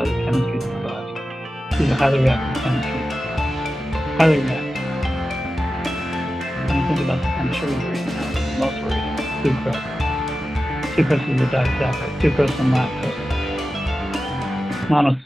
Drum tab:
CC |------------|x-----------|------------|------------|
RD |------------|--x-x-x-x-x-|x-x-x-x-x-x-|x-x-x-x-x-x-|
HH |x-x-x-------|------------|------------|------------|
SD |------------|------o-----|------o-----|------o-----|
FT |------------|------------|------------|------------|
BD |o-----------|o---o-------|o---o-------|o---o-------|

CC |------------|x-----------|------------|------------|
RD |x-x-x-------|--x-x-x-x-x-|x-x-x-x-x-x-|x-x-x-x-x-x-|
HH |------------|------------|------------|------------|
SD |------oo-ooo|------o-----|------o-----|------o-----|
FT |------------|------------|------------|------------|
BD |o---o-------|o---o-------|o---o-------|o---o-------|

CC |------------|
RD |x-x-x-x-x---|
HH |------------|
SD |------o---o-|
FT |-----------o|
BD |o---o-------|